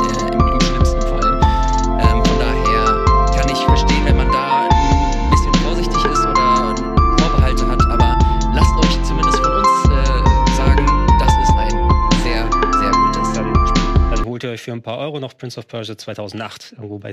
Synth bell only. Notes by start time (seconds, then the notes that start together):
Already playing: C6
0.40 D6
1.22 E6
1.42 A5
2.04 C6
2.65 D6
2.86 E6
3.07 C6
3.68 A#5
4.30 C6
4.51 A#5
4.70 A5
5.32 C6
5.95 D6
6.15 E6
6.35 C6
6.97 D6
7.80 E6
8.00 A5
8.61 C6
9.23 D6
9.44 E6
9.64 C6
10.26 A#5
10.87 C6
11.08 A#5
11.28 A5
11.89 C6
12.52 D6
12.73 E6
12.93 C6
13.55 D6